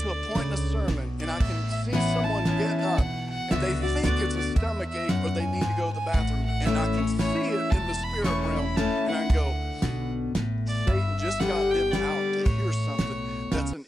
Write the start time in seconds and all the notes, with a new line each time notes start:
Already playing: D2 D3 D5
0.35 C#2 C#3, snare, ride
0.88 B1 B2, snare, ride
1.20 D5, ride
1.40 A1 A2 E5, kick, crash
1.71 E5
1.93 E3 B3 C#4 E4 F#5, snare, closed hi-hat
2.24 C#4 E4 A5
2.45 E3 B3 C#4 E4, snare, closed hi-hat
2.78 A5
2.97 B1 B2 F#5, kick, closed hi-hat
3.30 F#5
3.51 C#2 D3 B3 D4 F#4 E5, snare, closed hi-hat
3.82 D4 F#4 D5
4.03 D2 D3 B3 D4 F#4 D5, snare, closed hi-hat
4.36 D5
4.56 E2 E5, kick, closed hi-hat
4.87 E5
5.09 F#2 F#5, snare, closed hi-hat
5.40 G#5
5.61 G#2, snare, closed hi-hat
5.93 G#5
6.13 A1 A2 F#5, kick, closed hi-hat
6.45 F#5
6.65 E3 A3 C#4 E4 E5, snare, closed hi-hat
6.98 C#4 E4 C#5
7.18 E3 A3 C#4 E4 C#5, snare, closed hi-hat
7.50 E5
7.70 E1 E2 A5, kick, closed hi-hat
8.04 B5
8.24 E3 A3 C#4 E4 C#6, snare, closed hi-hat
8.41 C#6
8.56 C#4 E4 B5
8.76 E3 A3 C#4 E4 A5, snare, closed hi-hat
9.09 C#4 E4 F#5
9.30 D2 D3, kick, closed hi-hat
9.82 B1 B2, snare, closed hi-hat
10.35 A1 A2, snare, closed hi-hat
10.68 D5
10.87 G1 G2 E5, kick, closed hi-hat
11.20 E5
11.40 D3 G3 B3 G4 F#5, snare, closed hi-hat
11.71 B3 G4 G5
11.92 D3 G3 B3 G4 D5, snare, closed hi-hat
12.45 A1 A2 C#5, kick, closed hi-hat
12.98 B1 B2, snare, closed hi-hat
13.52 C#2 C#3, snare, closed hi-hat